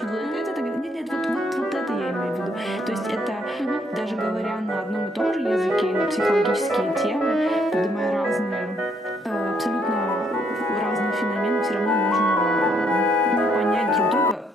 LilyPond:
<<
  \new Staff \with { instrumentName = "Flute" } { \time 2/4 \key e \major \tempo 4 = 118 e''4. r8 | \key e \minor r4 b'4 | dis''4 e''4~ | e''4 d''4 |
cis''8 ais'8 b'4 | \key e \major cis''4 b'4~ | b'4 e''4 | dis''4 cis''8 r8 |
b'4 b'8 cis''8 | e''8 gis''8 a''8 b''8 | a''8 gis''8 fis''8 dis''8 | e''8 gis''8 a''8 cis'''8 |
b''8 a''8 gis''4 | e''8 gis''8 a''8 b''8 | }
  \new Staff \with { instrumentName = "Oboe" } { \time 2/4 \key e \major e'4. r8 | \key e \minor e'8 fis'8 g'16 e'16 d'16 c'16 | b8 g'16 a'16 g'16 b16 g'16 a'16 | d''8 d''8 d''8 d''8 |
e''8 e''8 fis''8 fis''8 | \key e \major fis''8 fis''8 dis''8 dis''8 | e''8 e''8 e''8 e''8 | e''8 e''8 a''8 a''8 |
gis''8 gis''8 fis''8 fis''8 | gis'4 a'4 | b'4 b'4 | b'4 b'4 |
b'4 b'4 | gis'16 b'16 gis'16 b'16 fis''16 dis''16 fis''16 dis''16 | }
  \new Staff \with { instrumentName = "Clarinet" } { \time 2/4 \key e \major gis'4. r8 | \key e \minor e'8 fis'8 g'16 e'16 d'16 c'16 | b8 g16 a16 g16 b16 g16 a16 | b'8 b'8 b'8 b'8 |
ais'8 ais'8 b'8 b'8 | \key e \major cis''8 cis''8 b'8 b'8 | b'8 b'8 d''8 d''8 | cis''8 cis''8 cis''8 cis''8 |
e''8 e''8 dis''8 dis''8 | e'4 fis'4 | fis'4 fis'4 | gis'4 dis'4 |
e'4 e'4 | e'16 gis'16 e'16 gis'16 dis'16 fis'16 dis'16 fis'16 | }
  \new Staff \with { instrumentName = "French horn" } { \time 2/4 \key e \major gis8 b16 cis'16 b16 e'16 cis'16 dis'16 | \key e \minor e'8 fis'8 g'16 e'16 d'16 c'16 | b8 g16 a16 g16 b16 g16 a16 | b8 c'8 d'16 b16 a16 g16 |
fis8 r4. | \key e \major e'8 fis'8 gis'16 fis'16 e'16 dis'16 | gis'8 b16 cis'16 b16 e'16 cis'16 d'16 | dis'8 e'8 fis'8 cis'8 |
b4 r4 | b4 cis'4 | b4 b4 | b4 b4 |
b4 b4 | gis16 b16 gis16 b16 fis16 a16 fis16 a16 | }
  \new Staff \with { instrumentName = "Bassoon" } { \clef bass \time 2/4 \key e \major e,4. r8 | \key e \minor e8 fis8 g16 e16 d16 c16 | b,8 g,16 a,16 g,16 b,16 g,16 a,16 | b,8 b,8 b,8 b,8 |
cis8 cis8 d8 d8 | \key e \major a,8 a,8 b,8 b,8 | gis,8 gis,8 gis,8 gis,8 | a,8 a,8 a,8 a,8 |
b,8 b,8 b,8 b,8 | e,4 e,4 | dis,2 | e,4 fis,4 |
gis,2 | gis,4 fis,4 | }
>>